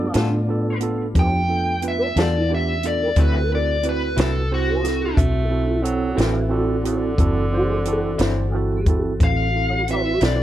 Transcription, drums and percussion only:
0.14 snare, closed hi-hat
0.81 closed hi-hat
1.15 kick, closed hi-hat
1.82 closed hi-hat
2.17 snare, closed hi-hat
2.83 closed hi-hat
3.16 kick, closed hi-hat
3.83 closed hi-hat
4.17 snare, closed hi-hat
4.85 snare, closed hi-hat
5.17 kick, closed hi-hat
5.85 closed hi-hat
6.18 snare, closed hi-hat
6.85 closed hi-hat
7.18 kick, closed hi-hat
7.85 closed hi-hat
8.19 snare, closed hi-hat
8.86 kick, closed hi-hat
9.20 kick, closed hi-hat
9.88 closed hi-hat
10.21 snare, closed hi-hat

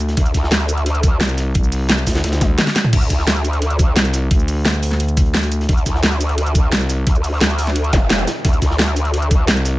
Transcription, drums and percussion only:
0.00 closed hi-hat
0.08 snare, closed hi-hat
0.17 kick, closed hi-hat
0.26 closed hi-hat, shaker
0.34 kick, snare, closed hi-hat, shaker
0.43 snare
0.51 snare, closed hi-hat
0.60 shaker
0.68 closed hi-hat, shaker
0.77 closed hi-hat
0.86 closed hi-hat
0.95 closed hi-hat, shaker
1.03 kick, closed hi-hat, shaker
1.20 snare, closed hi-hat
1.29 closed hi-hat, shaker
1.38 snare, closed hi-hat, shaker
1.54 kick, closed hi-hat
1.64 shaker
1.72 closed hi-hat, open hi-hat, shaker
1.89 snare, closed hi-hat
1.98 shaker
2.07 kick, snare, closed hi-hat, open hi-hat, shaker
2.15 snare, closed hi-hat
2.24 snare, closed hi-hat
2.32 snare, closed hi-hat, shaker
2.41 kick, snare, closed hi-hat, high tom, shaker
2.58 snare, closed hi-hat, mid tom
2.67 snare, closed hi-hat, shaker
2.75 snare, closed hi-hat, shaker
2.84 mid tom
2.93 kick, closed hi-hat, crash
3.01 closed hi-hat, shaker
3.10 kick, snare, closed hi-hat, shaker
3.19 snare
3.27 snare, closed hi-hat
3.36 shaker
3.44 closed hi-hat, shaker
3.53 closed hi-hat
3.62 closed hi-hat
3.70 closed hi-hat, shaker
3.79 kick, closed hi-hat, shaker
3.96 snare, closed hi-hat
4.05 closed hi-hat, shaker
4.13 snare, closed hi-hat, shaker
4.31 kick, closed hi-hat
4.40 shaker
4.48 closed hi-hat, open hi-hat, shaker
4.65 snare, closed hi-hat
4.74 shaker
4.83 closed hi-hat, open hi-hat, shaker
4.91 snare, closed hi-hat
5.00 closed hi-hat
5.09 closed hi-hat, shaker
5.17 kick, closed hi-hat, shaker
5.25 closed hi-hat
5.34 snare, closed hi-hat
5.43 closed hi-hat, shaker
5.52 closed hi-hat, shaker
5.60 snare, closed hi-hat
5.69 kick, closed hi-hat
5.77 closed hi-hat, shaker
5.86 kick, snare, closed hi-hat, shaker
5.95 snare
6.03 snare, closed hi-hat
6.12 shaker
6.21 closed hi-hat, shaker
6.29 closed hi-hat
6.38 closed hi-hat
6.46 closed hi-hat, shaker
6.55 kick, closed hi-hat, shaker
6.72 snare, closed hi-hat
6.81 closed hi-hat, shaker
6.90 snare, closed hi-hat, shaker
7.07 kick, closed hi-hat
7.15 shaker
7.24 closed hi-hat, open hi-hat, shaker
7.41 snare, closed hi-hat
7.50 shaker
7.59 closed hi-hat, open hi-hat, shaker
7.67 snare, closed hi-hat
7.75 closed hi-hat
7.84 closed hi-hat, shaker
7.93 kick, snare, closed hi-hat, shaker
8.10 snare, closed hi-hat
8.19 closed hi-hat, shaker
8.27 snare, closed hi-hat, shaker
8.45 kick, closed hi-hat
8.53 closed hi-hat, shaker
8.62 kick, snare, closed hi-hat, shaker
8.70 snare
8.79 snare, closed hi-hat
8.88 shaker
8.96 closed hi-hat, shaker
9.05 closed hi-hat
9.14 closed hi-hat
9.22 closed hi-hat, shaker
9.31 kick, closed hi-hat, shaker
9.47 snare, closed hi-hat
9.57 closed hi-hat, shaker
9.65 snare, closed hi-hat, shaker

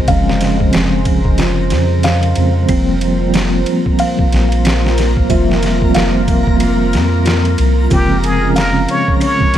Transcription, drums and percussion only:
0.08 kick, ride
0.29 snare
0.41 snare, ride
0.60 kick
0.73 snare, ride
1.05 kick, ride
1.25 kick
1.38 snare, ride
1.70 snare, ride
2.03 snare, ride
2.23 ride
2.35 ride
2.69 kick, ride
3.01 ride
3.34 snare, ride
3.66 ride
3.86 kick
3.99 ride
4.19 kick
4.32 snare, ride
4.52 ride
4.65 snare, ride
4.86 snare
4.98 snare, ride
5.17 kick
5.30 kick, ride
5.51 snare
5.63 snare, ride
5.82 kick
5.94 snare, ride
6.28 kick, ride
6.47 kick
6.60 ride
6.93 snare, ride
7.26 snare, ride
7.45 ride
7.58 ride
7.91 kick, ride
8.24 ride
8.56 snare, ride
8.89 ride
9.08 kick
9.21 ride
9.41 kick
9.54 ride

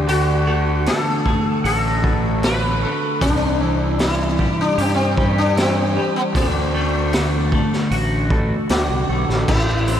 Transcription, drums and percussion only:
0.08 open hi-hat
0.86 snare, open hi-hat
1.26 kick
1.65 open hi-hat
2.04 kick
2.43 snare, open hi-hat
3.21 kick, open hi-hat
3.99 snare, open hi-hat
4.39 kick
4.78 open hi-hat
5.17 kick
5.57 snare, open hi-hat
6.35 kick, open hi-hat
7.13 snare, open hi-hat
7.52 kick
7.73 snare
7.91 open hi-hat
8.30 kick
8.69 snare, open hi-hat
9.30 snare
9.48 kick, crash
9.87 open hi-hat

